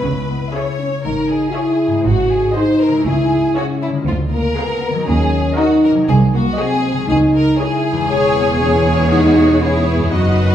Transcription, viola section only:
0.54 G#4 C#5
1.54 G#4 C#5
2.56 G#4 C5
3.56 G#4 C#5
4.57 G#4 A#4
5.57 F#4 A#4
6.58 F#4 G#4
7.59 G#4
8.10 G#4
8.60 G#4
9.62 G#4
10.14 F#4 B4

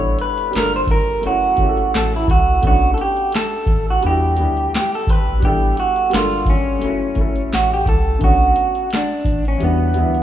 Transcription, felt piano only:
Already playing: G3 B3 D4 E4 A4
0.51 G3 A#3 D4
0.56 F4 A4
1.21 F#3 A3 C#4
1.26 E4 F#4
1.56 F#3 A3 C#4
1.61 E4 G4
1.69 A4
2.61 A3 B3 C#4
2.66 D4 F#5
4.01 G3 B3 D4
4.06 E4 F#4
4.36 G3 B3 D4
4.41 E4 G4
5.39 G3 B3 D4
5.45 E4 A4
6.09 G3 A#3 D4
6.15 F4 A4
6.79 F#3 A3 C#4
6.84 E4 F#4
7.14 F#3 A3 C#4
7.20 E4 A4
8.18 D3 A3 B3
8.23 C#4 F#4
9.58 E3 G3 B3
9.63 D4 F#4
9.94 E3 G3 B3
9.98 D4 E4

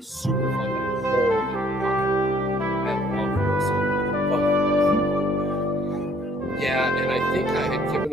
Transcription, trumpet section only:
0.24 C5
1.02 C5
1.29 A4
1.54 G4
1.80 G4
2.59 E4
2.85 A4
3.10 G4
3.36 B4
4.12 D5
6.42 C5
7.19 C5
7.45 A4
7.69 G4
7.94 G4

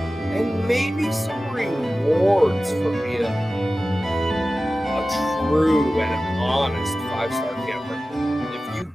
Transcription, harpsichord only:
Already playing: E2 B3 E4 G4
0.21 G2
0.48 F#2
0.75 G2
1.03 A2
1.30 B2
1.57 C#3 A3 E4 A4
1.85 A2
2.12 G2
2.39 F#2
2.66 G2
2.95 B2
3.22 A2 A3 D4 A4
3.50 G2
3.77 F#2
4.04 E2 E4 G4 B4
4.31 C2
4.58 D2
4.85 C2 E4 G4 C5
5.12 D2
5.40 E2
5.66 D2 D4 F#4 A4
5.94 E2
6.21 F#2
6.48 E2 B3 G4 E5
6.75 G2
7.02 B2
7.29 C3 C4 G4 E5
7.56 B2
7.85 C3
8.12 D3 C4 D4 D5
8.40 B2
8.68 A2

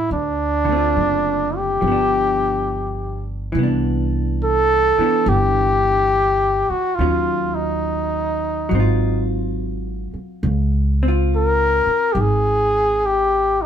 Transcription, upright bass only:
0.11 D2
0.96 F#1
1.82 G1
3.55 C2
4.98 muted upright bass stroke
5.26 G1
6.70 muted upright bass stroke
6.99 D#2
8.71 G#1
10.14 muted upright bass stroke
10.43 C#2
11.86 muted upright bass stroke
12.15 G#1

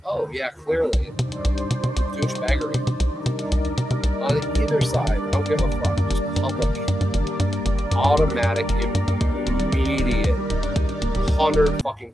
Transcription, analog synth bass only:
0.93 C2
1.19 C3
1.45 C2
1.71 C3
1.84 C3
1.97 C2
2.22 C3
2.48 C2
2.74 C3
2.87 C3
3.00 C2
3.26 C3
3.52 C2
3.78 C3
3.91 C3
4.03 C2
4.29 C3
4.55 C2
4.81 C3
4.94 C3
5.07 G1
5.33 G2
5.59 G1
5.84 G2
5.97 G2
6.10 G1
6.36 G2
6.62 G1
6.88 G2
7.01 G2
7.14 G1
7.40 G2
7.66 G1
7.91 G2
8.04 G2
8.17 G1
8.43 G2
8.69 G1
8.95 G2
9.08 G2
9.21 D#2
9.47 D#1
9.73 D#2
9.98 D#1
10.11 D#1
10.24 D#2
10.50 D#1
10.76 D#2
11.02 D#1
11.15 D#1
11.28 D#2
11.54 D#1

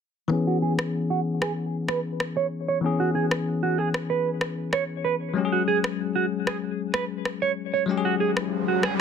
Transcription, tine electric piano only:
0.28 E3 B3 C#4
0.33 G#4
2.81 E3 B3 C#4
2.86 G#4
5.34 F#3 G#3 C#4
5.38 G4
5.45 G#4
7.86 F#3 G#3 C#4
7.91 G4
7.98 G#4

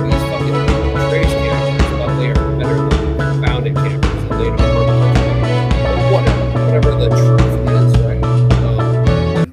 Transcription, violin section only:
0.12 C#4 C#5
0.53 B3 B4
0.69 C#4 C#5
0.82 B3 B4
0.96 C#4 C#5
1.24 C#4 C#5
4.60 C#4 C#5
5.00 B3 B4
5.15 C#4 C#5
5.29 D4 D5
5.42 B3 B4
5.71 C#4 C#5
9.07 C#4 C#5

